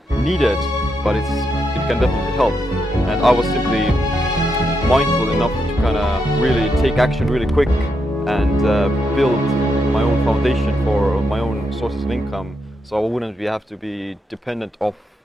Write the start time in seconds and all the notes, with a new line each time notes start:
0.10 C#2 C#3 E3 G#3 C#4 E4 G#4 C#5 C#6, taiko
0.34 C#2 G#5
0.58 C#2 C#3 G#3 G#4
0.81 C#2 C#3 G#3, taiko
1.05 C#2 C#3 G#3 E4 G#4 C#5 G#5
1.29 C#2 C#3 G#3
1.52 C#2 C#3 G#3 E5
1.76 C#2 C#3 E3
1.99 F#1 F#2 F#3 A3 E4 F#4 A4 C#5 F#5 A5, taiko
2.23 F#2
2.47 F#1 F#2 F#3 C#4 B4 B5
2.70 F#1 F#2 F#3 C#4 A4 A5
2.83 G#4 G#5
2.94 F#1 F#2 F#3 A3 E4 F#4 A4 F#5, taiko
3.18 F#1 F#2 F#3 C#4
3.41 F#1 F#2 F#3 C#4 C#5
3.65 F#1 F#2 A3 C#6
3.89 E1 E2 C#3 G#3 C#4 G#4 C#5 G#5, taiko
4.13 E2 F#4 F#5
4.36 E1 E2 E3 G#3 E5
4.59 E1 E2 E3 G#3
4.83 E1 E2 C#3 G#3 C#4 C#5 C#6, taiko
5.07 E1 E2 E3 G#3
5.31 E1 E2 E3 G#3 G#4 B4 B5
5.54 E1 E2 E3 A4 A5
5.67 G#4 G#5
5.77 D1 D2 D3 A3 D4 F#4 A4 D5 F#5, taiko
6.02 D2 B5
6.25 D2 D3 A3
6.48 D2 D3 A3 F#4 F#5, taiko low
6.72 D2 D3 A3 D4, taiko
6.96 D2 D3 A3, taiko mid
7.19 D2 D3 A3, taiko low-mid
7.43 D2 F#3, taiko low
7.66 C#2 E3 G#3 C#4 E4 G#4 C#5, taiko
8.38 C#2 E3 G#3 C#4 C#5, taiko